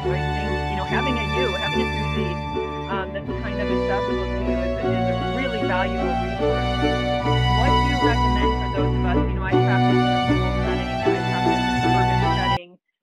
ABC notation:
X:1
M:4/4
L:1/8
Q:1/4=77
K:Bm
V:1 name="Violin section"
a2 d'4- d' z | d3 e f3 g | f2 b4- b z | f3 g a3 b |]
V:2 name="Violin section"
f2 a4- a z | B3 c c3 e | d2 f4- f z | d3 e f3 g |]
V:3 name="Viola section"
[A,F] [A,F] [A,F] [A,F] [A,F] [A,F] [A,F] [A,F] | [B,F] [B,F] [B,F] [B,F] [CF] [CF] [CF] [CF] | [DA] [DA] [DA] [DA] [DA] [DA] [DA] [DA] | [DF] [DF] [DF] [DF] [EG] [EG] [EG] [EG] |]
V:4 name="Cello section" clef=bass
D,2 D,2 D,2 D,2 | B,,2 B,,2 ^A,,2 A,,2 | B,,2 B,,2 B,,2 B,,2 | B,,2 B,,2 B,,2 B,,2 |]
V:5 name="Double bass section" clef=bass
D,,2 D,,2 D,,2 D,,2 | B,,,2 B,,,2 ^A,,,2 A,,,2 | B,,,2 B,,,2 B,,,2 B,,,2 | B,,,2 B,,,2 B,,,2 B,,,2 |]